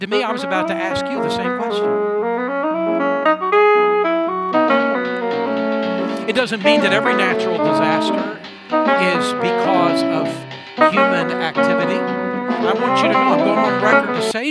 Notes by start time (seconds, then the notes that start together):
0.12 G#3
0.28 B3
0.38 C#4
0.54 D#4
0.62 F#2 E4
0.90 C#4
1.14 F#2 G#3 A#3 C#4 E4
1.43 B3
1.58 A#3
1.66 F#2
1.70 G#3
1.82 G#3 A#3 C#4 E4
2.18 F#2
2.23 A#3
2.37 B3
2.48 C#4
2.64 D#4
2.70 F#2 E4
2.86 G#3 A#3 C#4 E4
2.99 C#4
3.22 F#2 D#4
3.41 F#4
3.52 G#4
3.74 F#2 G#3 B3 D#4 E4
4.04 E4
4.27 F#2 F#4
4.52 B2 B3 D#4, kick, ride
4.67 A#3 C#4, snare, ride
4.79 G#2, hi-hat pedal
4.94 F#3 B3
5.05 A#2, kick, ride
5.20 F#3 A#3
5.30 B2 F#3 A#3 C#4 D#4, kick, hi-hat pedal, ride
5.46 A3 C#4
5.57 A2, kick, ride
5.72 ride
5.82 F#2, kick, hi-hat pedal, ride
5.98 G3 A#3 C#4 E4, ride
6.09 kick, ride
6.35 D#2, kick, hi-hat pedal, ride
6.61 D2 A3, kick, ride
6.65 D4
6.70 C#2
6.76 A1 A3, snare, ride
6.80 C#4
6.86 C#2, hi-hat pedal
7.03 F#3 A3 B3 C#4 E4
7.13 A1, kick, ride
7.29 F#3 A3, muted upright bass stroke, snare
7.39 B1, kick, hi-hat pedal, ride
7.55 A3 D#4, ride
7.65 C#2 G#3 A3 C#4 E4, kick, ride
7.91 D#2, kick, hi-hat pedal, ride
8.06 G3 A3 C4 D4
8.17 F2, kick, snare, ride
8.33 kick
8.43 G2, kick, hi-hat pedal, ride
8.69 E2 B3 D#4, kick, ride
8.85 G#3 C#4, snare, ride
8.95 F#2, hi-hat pedal
9.11 G#3 B3, ride
9.21 G#2, kick, ride
9.37 F#3 A#3
9.48 D#2, kick, hi-hat pedal, ride
9.63 C#4 E4, ride
9.74 C#2 E3 G#3 B3 D#4, kick, ride
9.89 ride
9.99 B1, kick, hi-hat pedal
10.14 E3 G3 A#3 D4
10.25 C2, kick, ride
10.51 G1, kick, hi-hat pedal, ride
10.66 muted upright bass stroke, ride
10.77 B1 B3, kick, ride
10.81 D#4
10.92 A#3, kick, ride
10.96 C#4
11.02 G#1, hi-hat pedal
11.19 F#3 B3, kick
11.29 F#1, kick, ride
11.55 B1 D#3 F#3 A#3 C#4, kick, hi-hat pedal, ride
11.70 ride
11.81 D#2 D#3 F#3 B3 C#4 A#4, kick, ride
12.07 G#1, hi-hat pedal, high tom
12.22 high tom
12.33 G1, high tom
12.48 F3 A3 B3 F4, snare
12.60 B1 F3 A3, snare, hi-hat pedal
12.75 G3 B3, kick, crash
12.86 C2 G3 C4, kick
13.03 C4 E4
13.12 D2 G3 C4, kick, hi-hat pedal, ride
13.26 E3 G3 B3 C4 D4, ride
13.38 E2 C4 E4, kick, ride
13.54 A3 C4
13.64 C2 G3 B3, kick, hi-hat pedal, ride
13.80 G3 B3, ride
13.89 B1 F#3 A3 B3 C#4 D#4, kick, ride
14.05 G#3 B3
14.16 A1 F#3 A3, kick, hi-hat pedal, ride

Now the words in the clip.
to me, I was about to ask you the same question. It doesn't mean that every natural disaster is because of human activity. I want you to know, I'm going on record to say